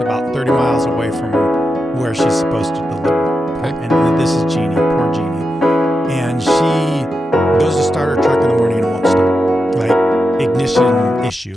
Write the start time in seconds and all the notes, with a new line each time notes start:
Already playing: B1 B2 B3 D#4 F#4 B4 D#5
0.06 D#4 F#5
0.27 F#4
0.48 E2 E3 C#4 E4 G#4 B4
0.70 C#4
0.91 G#4
1.12 B3
1.33 C#4 E4 G#4 B4
1.54 B3
1.75 C#4
1.96 G#4
2.18 E3 C#4 E4 G#4 B4
2.39 C#4
2.61 G#4
2.83 B3
3.04 C#4 E4 G#4 B4
3.26 B3
3.47 C#4
3.69 G#4
3.90 E2 E3 C#4 E4 G#4 B4
4.11 C#4
4.33 G#4
4.55 B3
4.76 C#4 E4 G#4 B4
4.98 B3
5.19 C#4
5.41 G#4
5.61 E3 C#4 E4 G#4 B4
5.84 C#4
6.05 G#4
6.26 B3
6.46 C#4 E4 G#4 B4
6.69 B3
6.91 C#4
7.11 G#4
7.32 F#1 F#2 C#4 E4 F#4 A#4
7.55 E4
7.76 F#4
7.97 A#3
8.17 C#4 E4 F#4 A4
8.25 A#4
8.40 A#3
8.62 E4
8.83 F#4
9.03 F#2 C#4 E4 F#4 A#4
9.27 E4
9.48 F#4
9.69 A#3
9.89 C#4 E4 F#4 A#4
10.11 A#3
10.33 E4
10.55 F#4
10.75 B1 B2 B3 E4 F#4 B4
10.97 E4
11.19 F#4